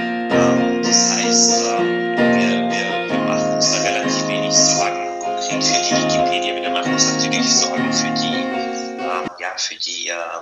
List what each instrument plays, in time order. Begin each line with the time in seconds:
Already playing: upright piano F3 C4, steel-string acoustic guitar F3 A#3 F4 A#4
0.29 steel-string acoustic guitar F2 C3 F3 A#3 F4 A#4, upright piano F3 A#3 C4
0.56 steel-string acoustic guitar F3 A#3 F4 A#4
0.83 steel-string acoustic guitar F3 A#3 F4 A#4, upright piano F3
1.23 upright piano A#3
1.49 steel-string acoustic guitar F3 A#3 F4 A#4
1.77 steel-string acoustic guitar F3 A#3 F4 A#4, upright piano F3
2.17 steel-string acoustic guitar F2 C3 F3 A#3 F4 A#4, upright piano A#3
2.70 steel-string acoustic guitar F3 A#3 F4 A#4
2.89 steel-string acoustic guitar F3 A#3 F4 A#4
3.09 steel-string acoustic guitar A#2 D#3 G#3 C4 F4
3.62 steel-string acoustic guitar D#3 G#3 C4 F4
3.82 steel-string acoustic guitar G#3 C4 F4
4.02 steel-string acoustic guitar A#2 D#3 G#3 C4 F4
4.54 steel-string acoustic guitar D#3 G#3 C4 F4
4.76 steel-string acoustic guitar G#3 C4 F4
5.23 steel-string acoustic guitar G#3 C4 F4
5.49 steel-string acoustic guitar D#3 G#3 C4 F4
5.70 steel-string acoustic guitar G#3 C4 F4
5.90 steel-string acoustic guitar A#2 D#3 G#3 C4 F4
6.18 steel-string acoustic guitar G#3 C4 F4
6.64 steel-string acoustic guitar G#3 C4 F4
6.84 steel-string acoustic guitar A#2 D#3 A#3 C4 F#4
7.36 steel-string acoustic guitar D#3 A#3 C4 F#4
7.56 steel-string acoustic guitar A#3 C4 F#4
7.76 steel-string acoustic guitar A#2 D#3 A#3 C4 F#4
8.30 steel-string acoustic guitar D#3 A#3 C4 F#4
8.51 steel-string acoustic guitar A#3 C4 F#4
8.98 steel-string acoustic guitar A#3 C4 F#4
9.24 steel-string acoustic guitar D#3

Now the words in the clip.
Ähm, das heißt, ähm, ja, wir, wir, wir machen uns da relativ wenig Sorgen konkret für die Wikipedia. Wir machen uns natürlich Sorgen für die, ähm, ja, für die äh,